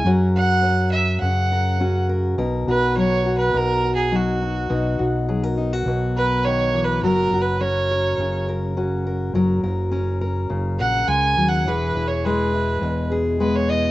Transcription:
<<
  \new Staff \with { instrumentName = "Fiddle" } { \time 4/4 \key b \major \tempo 4 = 103 r8 fis''4 e''8 fis''4. r8 | r8 b'8 \tuplet 3/2 { cis''4 b'8 ais'4 gis'8 } fis'4~ | fis'8 r2 b'8 \tuplet 3/2 { cis''4 b'8 } | \tuplet 3/2 { ais'4 b'8 } cis''4. r4. |
r2 r8 fis''8 \tuplet 3/2 { gis''4 fis''8 } | \tuplet 3/2 { b'4 cis''8 } b'4. r8 b'16 cis''16 dis''8 | }
  \new Staff \with { instrumentName = "Steel-string acoustic guitar" } { \time 4/4 \key b \major << { <cis' fis' ais'>2~ <cis' fis' ais'>8 ais'8 fis'8 ais'8 | ais'8 fis'8 ais'8 fis'4 fis'8 dis'8 dis'8 | dis'8 fis'8 gis'16 ais'16 dis'16 fis'8. ais'4. | fis'8 fis'8 ais'8 ais'4 ais'8 fis'8 ais'8 |
ais'8 ais'8 ais'8 ais'4 ais'4. | gis'8 e'8 gis'8 e'4 gis'8 b8 e'8 | } \\ { fis4 cis'4 cis4 cis'4 | b,4 fis4 b,4 fis4 | b,4 fis4 b,4 dis8 e8 | fis4 cis'4 cis4 cis'4 |
fis4 cis'4 cis4 gis8 fis8 | e4 gis4 b,4 gis4 | } >> }
  \new Staff \with { instrumentName = "Fingered electric bass" } { \clef bass \time 4/4 \key b \major fis,2 fis,2 | b,,8 b,,4. b,,2 | b,,8 b,,4. b,,2 | fis,,8 fis,,4. fis,,2 |
fis,,8 fis,,4. fis,,8 ais,,8 cis,8 dis,8 | e,,8 e,,4. e,,2 | }
>>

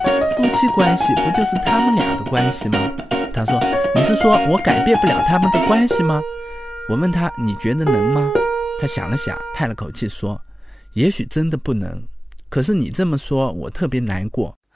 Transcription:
<<
  \new Staff \with { instrumentName = "Grand piano" } { \time 4/4 \key fis \major \tempo 4 = 123 \tuplet 3/2 { cis''8 dis''8 dis''8 ais''4 fis''8 gis''4 fis''8~ fis''8 ais''4~ } | ais''2 r4 fis''8 cis''8 | dis''8 eis''4 fis''8 gis''8 gis''8 ais''8 r8 | ais'1 |
gis'4 ais'2~ ais'8 r8 | r1 | r1 | }
  \new Staff \with { instrumentName = "Clean electric guitar" } { \time 4/4 \key fis \major <cis' fis' ais' eis''>16 r8 <cis' fis' ais' eis''>16 r8 <cis' fis' ais' eis''>16 r8 <cis' fis' ais' eis''>16 r8. <cis' fis' ais' eis''>16 <cis' fis' ais' fis''>16 r16 | <cis' fis' ais' eis''>16 r8 <cis' fis' ais' fis''>16 r8 <cis' fis' ais' eis''>16 r8 <cis' fis' ais' eis''>16 r8. <cis' fis' ais' eis''>16 r8 | <cis' fis' ais' eis''>8 r16 <cis' fis' ais' eis''>16 r8 <cis' fis' ais' eis''>16 r8 <cis' fis' ais' eis''>16 r8. <cis' fis' ais' eis''>16 <cis' fis' ais' fis''>16 r16 | r1 |
r1 | r1 | r1 | }
>>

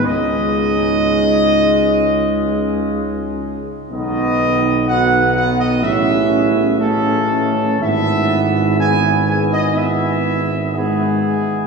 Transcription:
<<
  \new Staff \with { instrumentName = "Trumpet section" } { \time 4/4 \key cis \dorian \tempo 4 = 62 dis''2.~ dis''8 r8 | dis''4 fis''8 fis''16 dis''16 e''4 a'4 | e''4 gis''8 gis''16 dis''16 e''4 gis'4 | }
  \new Staff \with { instrumentName = "French horn section" } { \time 4/4 \key cis \dorian dis'2.~ dis'8 r8 | dis'4 fis'8 fis'16 dis'16 e'4 a4 | e'4 gis'8 gis'16 dis'16 e'4 gis4 | }
  \new Staff \with { instrumentName = "Trombone section" } { \clef bass \time 4/4 \key cis \dorian << { gis1 | b4 b4 cis'4 cis'4 | b4 b4 b4 b4 | } \\ { cis1 | dis4 dis4 cis4 cis8 dis8 | e4 e4 e4 e4 | } >> }
  \new Staff \with { instrumentName = "Tuba" } { \clef bass \time 4/4 \key cis \dorian cis,2.~ cis,8 r8 | b,,2 a,,2 | gis,,2.~ gis,,8 r8 | }
>>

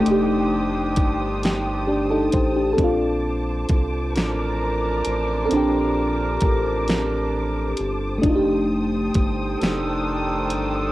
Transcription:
<<
  \new Staff \with { instrumentName = "String section" } { \time 6/8 \key bes \major \tempo 4. = 44 << { <c'' g'' ees'''>2. | <c'' d'''>2.~ | <c'' d'''>2. | <c'' g'' ees'''>2. | } \\ { a''2.~ | a''2.~ | a''2.~ | a''2. | } >> }
  \new Staff \with { instrumentName = "FM electric piano" } { \time 6/8 \key bes \major << { r2 <d' g'>16 <ees' a'>16 <g' c''>16 <d' g'>16~ | <d' g'>16 r2 r8. | r2. | r2. | } \\ { <a d' ees' g'>2. | <c' d' f' a'>2. | <c' d' g' a'>2. | <a d' ees' f' g'>2. | } >> }
  \new Staff \with { instrumentName = "Horn section" } { \time 6/8 \key bes \major <ees d' g'>2~ <ees d' g'>8 r8 | r4. <f d' bes'>4.~ | <f d' bes'>2~ <f d' bes'>8 r8 | r4. <ees d' a'>4. | }
  \new Staff \with { instrumentName = "Analog synth bass" } { \clef bass \time 6/8 \key bes \major f,,4 g,,4. a,,8 | bes,,4 c,8 a,,4 a,,8 | bes,,4 a,,4. g,,8 | f,,4 g,,8 f,,4 g,,8 | }
  \new DrumStaff \with { instrumentName = "Drums" } \drummode { \time 6/8 hh4 <hh bd>8 <hh sn>4 <hh bd>8 | <hh bd>4 <hh bd>8 <hh sn>4 hh8 | hh4 <hh bd>8 <hh sn>4 hh8 | <hh bd>4 <hh bd>8 <hh sn>4 hh8 | }
>>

